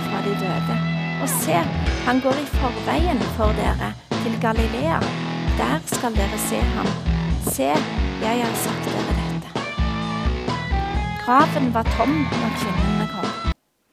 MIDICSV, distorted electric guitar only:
0, 0, Header, 1, 3, 480
1, 0, Start_track
1, 0, Key_signature, 4, "major"
1, 0, Tempo, 454890
1, 43, Time_signature, 4, 2, 24, 8
1, 14267, End_track
2, 0, Start_track
2, 0, Title_t, "Distorted electric guitar"
2, 0, Program_c, 0, 30
2, 28, Note_on_c, 0, 40, 92
2, 59, Note_on_c, 0, 47, 90
2, 71, Note_on_c, 0, 52, 90
2, 270, Note_off_c, 0, 52, 0
2, 282, Note_on_c, 0, 52, 65
2, 310, Note_off_c, 0, 47, 0
2, 323, Note_on_c, 0, 47, 65
2, 496, Note_off_c, 0, 40, 0
2, 508, Note_on_c, 0, 40, 99
2, 519, Note_off_c, 0, 47, 0
2, 531, Note_on_c, 0, 47, 101
2, 540, Note_off_c, 0, 52, 0
2, 553, Note_on_c, 0, 52, 113
2, 739, Note_off_c, 0, 52, 0
2, 752, Note_on_c, 0, 52, 73
2, 780, Note_off_c, 0, 47, 0
2, 793, Note_on_c, 0, 47, 54
2, 993, Note_off_c, 0, 40, 0
2, 1474, Note_on_c, 0, 40, 68
2, 1482, Note_off_c, 0, 47, 0
2, 1495, Note_on_c, 0, 47, 77
2, 1499, Note_off_c, 0, 52, 0
2, 1512, Note_on_c, 0, 52, 68
2, 1688, Note_off_c, 0, 52, 0
2, 1701, Note_on_c, 0, 52, 69
2, 1727, Note_off_c, 0, 47, 0
2, 1740, Note_on_c, 0, 47, 55
2, 1933, Note_off_c, 0, 40, 0
2, 1933, Note_off_c, 0, 52, 0
2, 1946, Note_on_c, 0, 40, 92
2, 1947, Note_off_c, 0, 47, 0
2, 1960, Note_on_c, 0, 47, 93
2, 1962, Note_on_c, 0, 52, 104
2, 2183, Note_off_c, 0, 40, 0
2, 2190, Note_off_c, 0, 47, 0
2, 2191, Note_off_c, 0, 52, 0
2, 2679, Note_on_c, 0, 45, 79
2, 2684, Note_on_c, 0, 52, 89
2, 2700, Note_on_c, 0, 57, 106
2, 3138, Note_off_c, 0, 45, 0
2, 3143, Note_on_c, 0, 47, 93
2, 3149, Note_off_c, 0, 52, 0
2, 3155, Note_on_c, 0, 54, 101
2, 3156, Note_off_c, 0, 57, 0
2, 3160, Note_on_c, 0, 59, 108
2, 3379, Note_off_c, 0, 47, 0
2, 3385, Note_off_c, 0, 54, 0
2, 3388, Note_off_c, 0, 59, 0
2, 3391, Note_on_c, 0, 40, 62
2, 3396, Note_on_c, 0, 47, 68
2, 3582, Note_off_c, 0, 40, 0
2, 3584, Note_off_c, 0, 47, 0
2, 3625, Note_on_c, 0, 40, 88
2, 3632, Note_on_c, 0, 47, 91
2, 3643, Note_on_c, 0, 52, 100
2, 3852, Note_off_c, 0, 40, 0
2, 3860, Note_off_c, 0, 47, 0
2, 3864, Note_on_c, 0, 40, 62
2, 3868, Note_off_c, 0, 52, 0
2, 3872, Note_on_c, 0, 47, 76
2, 4058, Note_off_c, 0, 40, 0
2, 4062, Note_off_c, 0, 47, 0
2, 4348, Note_on_c, 0, 45, 111
2, 4354, Note_on_c, 0, 52, 114
2, 4361, Note_on_c, 0, 57, 118
2, 4572, Note_on_c, 0, 40, 61
2, 4574, Note_off_c, 0, 45, 0
2, 4578, Note_on_c, 0, 47, 72
2, 4583, Note_off_c, 0, 52, 0
2, 4586, Note_off_c, 0, 57, 0
2, 4771, Note_off_c, 0, 40, 0
2, 4774, Note_off_c, 0, 47, 0
2, 4801, Note_on_c, 0, 49, 98
2, 4808, Note_on_c, 0, 56, 108
2, 4824, Note_on_c, 0, 61, 119
2, 5046, Note_off_c, 0, 49, 0
2, 5049, Note_off_c, 0, 56, 0
2, 5053, Note_on_c, 0, 40, 67
2, 5057, Note_off_c, 0, 61, 0
2, 5059, Note_on_c, 0, 47, 72
2, 5251, Note_off_c, 0, 40, 0
2, 5253, Note_off_c, 0, 47, 0
2, 5292, Note_on_c, 0, 40, 91
2, 5302, Note_on_c, 0, 47, 92
2, 5308, Note_on_c, 0, 52, 110
2, 5757, Note_off_c, 0, 40, 0
2, 5763, Note_off_c, 0, 47, 0
2, 5770, Note_on_c, 0, 40, 90
2, 5773, Note_off_c, 0, 52, 0
2, 5775, Note_on_c, 0, 47, 103
2, 5785, Note_on_c, 0, 52, 105
2, 5999, Note_off_c, 0, 40, 0
2, 6012, Note_off_c, 0, 47, 0
2, 6017, Note_off_c, 0, 52, 0
2, 6487, Note_on_c, 0, 45, 89
2, 6501, Note_on_c, 0, 52, 94
2, 6508, Note_on_c, 0, 57, 102
2, 6962, Note_off_c, 0, 45, 0
2, 6966, Note_on_c, 0, 47, 89
2, 6970, Note_off_c, 0, 52, 0
2, 6974, Note_on_c, 0, 54, 108
2, 6978, Note_off_c, 0, 57, 0
2, 6993, Note_on_c, 0, 59, 111
2, 7195, Note_off_c, 0, 47, 0
2, 7199, Note_on_c, 0, 40, 69
2, 7208, Note_on_c, 0, 47, 74
2, 7211, Note_off_c, 0, 54, 0
2, 7221, Note_off_c, 0, 59, 0
2, 7403, Note_off_c, 0, 40, 0
2, 7407, Note_off_c, 0, 47, 0
2, 7441, Note_on_c, 0, 40, 95
2, 7451, Note_on_c, 0, 47, 99
2, 7461, Note_on_c, 0, 52, 97
2, 7671, Note_off_c, 0, 40, 0
2, 7681, Note_off_c, 0, 47, 0
2, 7683, Note_on_c, 0, 40, 58
2, 7694, Note_off_c, 0, 52, 0
2, 7694, Note_on_c, 0, 47, 71
2, 7885, Note_off_c, 0, 40, 0
2, 7890, Note_off_c, 0, 47, 0
2, 8161, Note_on_c, 0, 45, 99
2, 8167, Note_on_c, 0, 52, 98
2, 8181, Note_on_c, 0, 57, 109
2, 8386, Note_on_c, 0, 42, 94
2, 8395, Note_off_c, 0, 45, 0
2, 8399, Note_on_c, 0, 49, 96
2, 8400, Note_off_c, 0, 52, 0
2, 8404, Note_on_c, 0, 54, 95
2, 8415, Note_off_c, 0, 57, 0
2, 8878, Note_off_c, 0, 42, 0
2, 8884, Note_off_c, 0, 49, 0
2, 8885, Note_on_c, 0, 40, 93
2, 8887, Note_off_c, 0, 54, 0
2, 8890, Note_on_c, 0, 47, 107
2, 8901, Note_on_c, 0, 52, 112
2, 9586, Note_off_c, 0, 40, 0
2, 9587, Note_off_c, 0, 47, 0
2, 9597, Note_off_c, 0, 52, 0
2, 9599, Note_on_c, 0, 40, 84
2, 9599, Note_on_c, 0, 47, 87
2, 9610, Note_on_c, 0, 52, 95
2, 9823, Note_off_c, 0, 40, 0
2, 9845, Note_off_c, 0, 47, 0
2, 9850, Note_off_c, 0, 52, 0
2, 10316, Note_on_c, 0, 45, 80
2, 10328, Note_on_c, 0, 52, 92
2, 10336, Note_on_c, 0, 57, 95
2, 10798, Note_off_c, 0, 45, 0
2, 10802, Note_on_c, 0, 47, 90
2, 10811, Note_off_c, 0, 52, 0
2, 10814, Note_off_c, 0, 57, 0
2, 10816, Note_on_c, 0, 54, 104
2, 10819, Note_on_c, 0, 59, 101
2, 11039, Note_off_c, 0, 47, 0
2, 11051, Note_on_c, 0, 47, 73
2, 11053, Note_on_c, 0, 40, 56
2, 11055, Note_off_c, 0, 54, 0
2, 11057, Note_off_c, 0, 59, 0
2, 11252, Note_off_c, 0, 47, 0
2, 11253, Note_off_c, 0, 40, 0
2, 11303, Note_on_c, 0, 40, 91
2, 11312, Note_on_c, 0, 47, 97
2, 11315, Note_on_c, 0, 52, 89
2, 11537, Note_off_c, 0, 40, 0
2, 11542, Note_off_c, 0, 47, 0
2, 11546, Note_off_c, 0, 52, 0
2, 11549, Note_on_c, 0, 40, 62
2, 11555, Note_on_c, 0, 47, 69
2, 11742, Note_off_c, 0, 40, 0
2, 11745, Note_off_c, 0, 47, 0
2, 12030, Note_on_c, 0, 45, 96
2, 12041, Note_on_c, 0, 52, 111
2, 12046, Note_on_c, 0, 57, 102
2, 12265, Note_off_c, 0, 45, 0
2, 12265, Note_on_c, 0, 40, 68
2, 12270, Note_off_c, 0, 52, 0
2, 12273, Note_off_c, 0, 57, 0
2, 12273, Note_on_c, 0, 47, 76
2, 12462, Note_off_c, 0, 40, 0
2, 12466, Note_off_c, 0, 47, 0
2, 12509, Note_on_c, 0, 49, 92
2, 12519, Note_on_c, 0, 56, 98
2, 12524, Note_on_c, 0, 61, 102
2, 12746, Note_off_c, 0, 49, 0
2, 12750, Note_off_c, 0, 56, 0
2, 12751, Note_on_c, 0, 40, 67
2, 12753, Note_off_c, 0, 61, 0
2, 12757, Note_on_c, 0, 47, 75
2, 12946, Note_off_c, 0, 40, 0
2, 12949, Note_off_c, 0, 47, 0
2, 12985, Note_on_c, 0, 40, 89
2, 12997, Note_on_c, 0, 47, 97
2, 13000, Note_on_c, 0, 52, 98
2, 13449, Note_off_c, 0, 40, 0
2, 13455, Note_off_c, 0, 47, 0
2, 13462, Note_on_c, 0, 40, 94
2, 13464, Note_off_c, 0, 52, 0
2, 13468, Note_on_c, 0, 47, 98
2, 13476, Note_on_c, 0, 52, 102
2, 13705, Note_off_c, 0, 40, 0
2, 13707, Note_off_c, 0, 47, 0
2, 13712, Note_off_c, 0, 52, 0
2, 14187, Note_on_c, 0, 45, 85
2, 14196, Note_on_c, 0, 52, 98
2, 14204, Note_on_c, 0, 57, 96
2, 14267, Note_off_c, 0, 45, 0
2, 14267, Note_off_c, 0, 52, 0
2, 14267, Note_off_c, 0, 57, 0
2, 14267, End_track
3, 0, Start_track
3, 0, Title_t, "Muted distorted electric guitar strokes"
3, 2207, Note_on_c, 9, 29, 64
3, 2312, Note_off_c, 9, 29, 0
3, 6011, Note_on_c, 9, 29, 61
3, 6117, Note_off_c, 9, 29, 0
3, 9836, Note_on_c, 9, 29, 62
3, 9942, Note_off_c, 9, 29, 0
3, 13721, Note_on_c, 9, 29, 63
3, 13826, Note_off_c, 9, 29, 0
3, 14267, End_track
0, 0, End_of_file